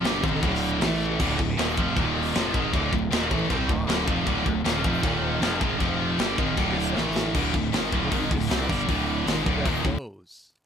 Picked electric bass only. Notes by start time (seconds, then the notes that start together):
0.03 G1
0.23 G#1
0.43 D1
0.80 A1
1.19 D1
1.38 D1
1.57 D#1
1.77 F1
1.96 D#1
2.35 F1
2.54 G#1
2.73 D1
2.92 D1
3.11 D#1
3.30 A1
3.50 C2
3.69 D1
3.87 D1
4.08 F1
4.27 D1
4.46 D1
4.64 D#1
4.84 F1
5.03 D#1
5.41 F1
5.61 G#1
5.80 F1
6.18 G1
6.38 G#1
6.57 D1
6.97 A1
7.34 D1
7.54 D1
7.73 G#1
7.92 D1
8.11 G#1
8.31 D1
8.49 C2
8.69 G1
8.88 D1
9.26 G#1
9.46 D1
9.65 D#1
9.84 D1